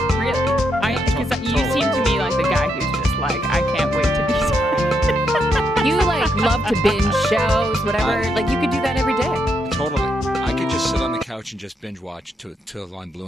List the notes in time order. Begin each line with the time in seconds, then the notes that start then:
0.00 A#4
0.09 F1 F2 F3 A3 C4 G4 A4, kick, cross-stick, closed hi-hat, shekere
0.23 A#4
0.34 F1 A4 C5, closed hi-hat, shekere
0.47 C#5, cross-stick, closed hi-hat
0.58 C4 C5, kick, closed hi-hat, shekere
0.72 F5
0.83 F1 F3 F4, closed hi-hat
0.96 A4, cross-stick, closed hi-hat, shekere
1.07 F1, kick, closed hi-hat, shekere
1.32 A4, cross-stick, closed hi-hat, shekere
1.45 F1 A4, closed hi-hat, shekere
1.56 C3 G4, kick, closed hi-hat, shekere
1.69 C5, shekere
1.80 G2 A3 A4 E5, cross-stick, closed hi-hat, shekere
1.94 C5, closed hi-hat, shekere
2.05 C2 C3 G4 A#4 C5, kick, cross-stick, closed hi-hat, shekere
2.18 A4 D5
2.30 C2 C5, closed hi-hat, shekere
2.42 C5 C#5, cross-stick, closed hi-hat
2.54 D4 D5, kick, closed hi-hat, shekere
2.69 E5
2.80 C2 E3 C5, closed hi-hat, shekere
2.93 cross-stick, closed hi-hat, shekere
3.04 C2 D5, kick, closed hi-hat, shekere
3.29 F4 D5, cross-stick, closed hi-hat, shekere
3.43 C2 G4 C5, closed hi-hat, shekere
3.53 G2 C5, kick, closed hi-hat, shekere
3.68 D5, shekere
3.77 C#2 C4 D5, cross-stick, closed hi-hat, shekere
3.92 C5, closed hi-hat, shekere
4.03 D2 D3 F3 D4 F4 G4, muted steel-string acoustic guitar stroke, kick, cross-stick, closed hi-hat, shekere
4.28 D2 A4, closed hi-hat, shekere
4.42 cross-stick, closed hi-hat
4.53 A4 C5, kick, closed hi-hat, shekere
4.77 D2 F3 F4, closed hi-hat, shekere
4.91 A4, cross-stick, closed hi-hat, shekere
5.02 D2, kick, closed hi-hat, shekere
5.16 C5
5.27 F4 A#4, cross-stick, closed hi-hat, shekere
5.40 D2 A4, closed hi-hat, shekere
5.51 A2 G4 A4, kick, closed hi-hat, shekere
5.65 shekere
5.76 D2 A3 A4, cross-stick, closed hi-hat, shekere
5.90 closed hi-hat, shekere
6.00 G1 G2 G4 C5, kick, cross-stick, closed hi-hat, shekere
6.13 D5, shekere
6.25 G1, kick, closed hi-hat, shekere
6.38 C5, cross-stick, closed hi-hat, shekere
6.50 D4, kick, closed hi-hat, shekere
6.64 shekere
6.74 G1 G3 C5, closed hi-hat, shekere
6.89 cross-stick, closed hi-hat, shekere
6.99 G1 D5, kick, closed hi-hat, shekere
7.13 C5, shekere
7.23 G4 D5, cross-stick, closed hi-hat, shekere
7.37 G1 B4 C5, closed hi-hat, shekere
7.48 A2 C5, kick, closed hi-hat, shekere
7.62 D5, shekere
7.73 G1 G2, cross-stick, closed hi-hat, shekere
7.87 C5, closed hi-hat, shekere
7.98 F1 F2 F3 A3 C4 E4 C5, kick, cross-stick, closed hi-hat, shekere
8.23 F4 A4, closed hi-hat, shekere
8.37 cross-stick, closed hi-hat
8.47 F2 G4, kick, closed hi-hat, shekere
8.72 F3 C4 A4, closed hi-hat, shekere
8.86 F1 A4, cross-stick, closed hi-hat
8.97 A4, kick, closed hi-hat, shekere
9.11 C5
9.21 F1 C3 A4, cross-stick, closed hi-hat, shekere
9.35 D5, closed hi-hat, shekere
9.47 E5, kick, closed hi-hat, shekere
9.72 A#1 C4 D5, cross-stick, closed hi-hat, shekere
9.86 closed hi-hat
9.95 C2 C3 C4 G4 C5, kick, cross-stick, closed hi-hat, shekere
10.22 G4, closed hi-hat, shekere
10.35 G4, cross-stick, closed hi-hat, shekere
10.47 C3 E4, kick, closed hi-hat, shekere
10.60 A#4
10.71 E3 D4 C5, closed hi-hat, shekere
10.85 C2, cross-stick, closed hi-hat
10.95 D5, kick, closed hi-hat, shekere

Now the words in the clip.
Really? Yeah, to- because you totally. seem to me like the guy who's just like, I can't wait to be done. you like love to binge shows, whatever. I- like you could do that every day. Totally. I could just sit on the couch and just binge watch till, till I'm blue